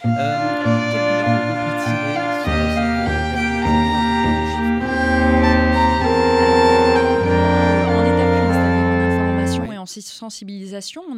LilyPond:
<<
  \new Staff \with { instrumentName = "Violin" } { \time 4/4 \key bes \major \tempo 4 = 99 f''4 d''4 f''4 g''8 f''8 | ees''8 f''8 g''8 g''8 bes''4. r8 | g''4 a''8 bes''8 a''4. g''8 | g''4 f''2 r4 | }
  \new Staff \with { instrumentName = "Violin" } { \time 4/4 \key bes \major r8 f'4 f'4 f'4 f'8 | g'8 g'4 g'4 g'4 g'8 | g'2 bes'2 | bes'4 bes'4 a'4. r8 | }
  \new Staff \with { instrumentName = "Viola" } { \time 4/4 \key bes \major r8 d'4 d'4 d'4 d'8 | bes8 bes4 bes4 bes4 bes8 | c'2 c'2 | d'4 d'4 c'4. r8 | }
  \new Staff \with { instrumentName = "Cello" } { \clef bass \time 4/4 \key bes \major bes,4 bes,4 bes,4 bes,4 | ees,4 ees,4 ees,4 ees,4 | ees,2 e,2 | f,2.~ f,8 r8 | }
>>